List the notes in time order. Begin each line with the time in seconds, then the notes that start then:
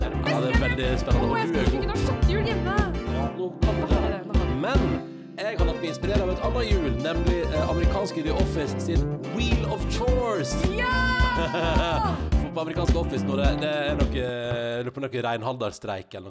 Already playing: D3 F3 G3 C4 E4 F4 G4 A4 E5
0.14 D2 F3 C4 E4 G4, closed hi-hat
0.25 D3 C4 E4 F4 G4 D5, muted clean electric guitar stroke, closed hi-hat
0.42 muted clean electric guitar stroke, closed hi-hat
0.54 D2, muted clean electric guitar stroke, kick, snare, clap
0.70 G4 E5, muted clean electric guitar stroke, closed hi-hat
0.82 G#1 F3 C4 E4 G4 A4 F5, open hi-hat
0.97 F3 C4 E4 F4 G4 D5, closed hi-hat
1.10 G1 C3 G3 A#3 C4 F4 G4 A4 C5, kick, closed hi-hat
1.26 muted clean electric guitar stroke, closed hi-hat
1.38 muted clean electric guitar stroke, closed hi-hat
1.54 G1 A#3 C4 F4 G4 A4 C5, closed hi-hat
1.66 muted clean electric guitar stroke, kick, snare, clap
1.82 G1, muted clean electric guitar stroke, closed hi-hat
1.94 G2 A#3 C4 F4 G4 A4 D5, closed hi-hat
2.10 A#3 C4 F4 A4, closed hi-hat
2.22 D2, muted clean electric guitar stroke, kick, closed hi-hat
2.37 A#3 C4 F4 A4
2.50 C2 A#3 F4 G4 A4 D5, muted clean electric guitar stroke, closed hi-hat
2.65 muted clean electric guitar stroke, closed hi-hat
2.78 A#1, muted clean electric guitar stroke, kick, snare, clap
2.94 A#3 F4 G4 A4 D5, muted clean electric guitar stroke, closed hi-hat
3.06 D#2 A#3 C4 F4 A4, open hi-hat
3.21 A#3 C4 F4 A4, closed hi-hat
3.35 D3 F3 C4 E4
3.62 D2 F3 C4 E4 F4 G4 D5, kick, snare, crash
3.90 D2 F3 C4 E4 F4 G4 D5, kick, snare
4.34 D2 F3 C4 E4 F4 G4 D5, kick, snare
4.74 D2 F3 C4 E4 F4 G4 F5, kick, snare, crash
5.58 G1 C3 G3 A3 A#3 C4 F4 A4 A#4, kick, closed hi-hat
5.74 C5, muted clean electric guitar stroke
5.86 D5, muted clean electric guitar stroke, closed hi-hat
6.02 G1 A#3 C4 F4 A4 D5, closed hi-hat
6.15 A#1 C5, muted clean electric guitar stroke, kick, snare, clap
6.30 A#3 C4 F4 A4 D5, closed hi-hat
6.43 A#1 A#3 C4 F4 A4 A#4, closed hi-hat
6.58 C5, muted clean electric guitar stroke, closed hi-hat
6.71 A#3 C4 F4 A4 D5, kick, closed hi-hat
6.87 C2, muted clean electric guitar stroke, closed hi-hat
6.99 D5, muted clean electric guitar stroke, closed hi-hat
7.15 A#1 A#3 C4 F4 A4 C5, closed hi-hat
7.27 A#4, kick, snare, clap
7.43 C2 D5, muted clean electric guitar stroke
7.55 E2 A#3 C4 F4 A4 C5, open hi-hat
7.71 D#2, muted clean electric guitar stroke, closed hi-hat
7.83 D2 F3 C4 D4 E4 G4, kick, closed hi-hat
7.98 A#4, muted clean electric guitar stroke, closed hi-hat
8.11 C5, muted clean electric guitar stroke, closed hi-hat
8.26 C2 F3 C4 E4 G4 A4, closed hi-hat
8.39 D2 G4, kick, snare, clap
8.55 F3 C4 E4 G4 A4, closed hi-hat
8.68 G2 F3 C4 E4 F4 G4, closed hi-hat
8.83 muted clean electric guitar stroke, closed hi-hat
8.95 D3, kick, closed hi-hat
9.11 muted clean electric guitar stroke, closed hi-hat
9.24 F3 C4 E4 G4 A4, closed hi-hat
9.39 D2 G4, muted clean electric guitar stroke, closed hi-hat
9.51 D2 A#4, kick, snare, clap
9.67 C5, muted clean electric guitar stroke
9.79 G#1 F3 C4 E4 G4, open hi-hat
9.94 A4, muted clean electric guitar stroke, closed hi-hat
10.07 G1 A3 A#3 C4 F4 A4 C5, kick, closed hi-hat
10.24 muted clean electric guitar stroke
10.34 D5, muted clean electric guitar stroke, closed hi-hat
10.51 G1 A#3 C4 F4 A4, closed hi-hat
10.64 A#1, muted clean electric guitar stroke, kick, snare, clap
10.79 A#3 C4 F4 A4, closed hi-hat
10.91 A#1 A#3 C4 F4 A4 F5, closed hi-hat
11.07 muted clean electric guitar stroke, closed hi-hat
11.19 A#3 C4 F4 A4, kick, closed hi-hat
11.35 C2 G5, muted clean electric guitar stroke, closed hi-hat
11.47 muted clean electric guitar stroke, closed hi-hat
11.63 A#1 A#3 C4 F4 A4, closed hi-hat
11.76 kick, snare, clap
11.91 C2, muted clean electric guitar stroke, closed hi-hat
12.04 E2 A#3 C4 F4 A4, open hi-hat
12.19 D#2, muted clean electric guitar stroke, closed hi-hat
12.32 D2 F3 C4 D4 E4 G4, kick, closed hi-hat
12.48 muted clean electric guitar stroke
12.60 muted clean electric guitar stroke, closed hi-hat
12.75 C2 F3 C4 E4 G4, closed hi-hat
12.88 D2, muted clean electric guitar stroke, kick, snare, clap
13.04 F3 C4 E4 G4
13.16 G2 F3 C4 E4 G4, closed hi-hat
13.31 muted clean electric guitar stroke, closed hi-hat
13.43 D3 F3 C4 E4 G4, kick, closed hi-hat
13.60 muted clean electric guitar stroke, closed hi-hat
13.72 muted clean electric guitar stroke, closed hi-hat
13.88 D2 F3 C4 E4 G4, closed hi-hat
14.00 D2, kick, snare, clap
14.16 muted clean electric guitar stroke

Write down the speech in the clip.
Det er det beste Ja, det jeg vet. Å, jeg skulle vi kunne ha skjøttehjul hjemme! Ja, nå kan du det, da. Det. Men jeg har latt meg inspirere av et annet hjul, nemlig eh, amerikanske The Office sin Wheel of Chores. Ja! For på amerikanske Office nå, det, det er noe, jeg lurer på noe reinhalderstreik eller